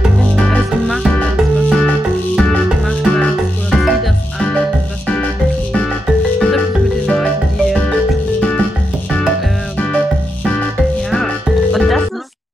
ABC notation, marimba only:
X:1
M:4/4
L:1/16
Q:1/4=179
K:G
V:1 name="Marimba"
z16 | z16 | z12 z2 e2- | e6 d8- d2 |
c8 A2 B2 A3 z | G2 B2 d2 e4 d2 B2 A2- | A2 A4 z8 e2- | e6 d8- d2 |
c8 A/2 B/2 A B2 A3 z |]